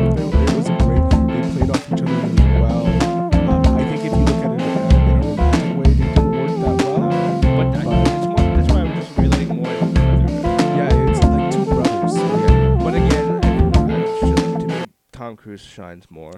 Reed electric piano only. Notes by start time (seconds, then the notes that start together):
Already playing: E3 F3 A3 C4
0.46 E3 F3 A3 C4
1.10 E3 F3 A3 C4
1.90 E3 F3 A3 C4
2.68 E3 F3 A3 C4
3.32 E3 F3 A3 C4
4.11 E3 F3 A3 C4
4.74 E3 F3 A3 C4
5.52 E3 F3 A3 B3
6.16 E3 F3 A3 C4
6.96 D3 F3 A3 C4
7.74 D3 F3 A3 D4
8.38 D3 F3 A3 C4
9.17 E3 F3 A3 C4
9.80 E3 F3 A3 C4
10.59 D3 F3 A3 D4
11.21 D3 F3 A3 C4
12.01 E3 F3 A3 D4
12.79 E3 F3 A3 C4
13.42 E3 F3 A3 C4
14.21 E3 F3 A3 C4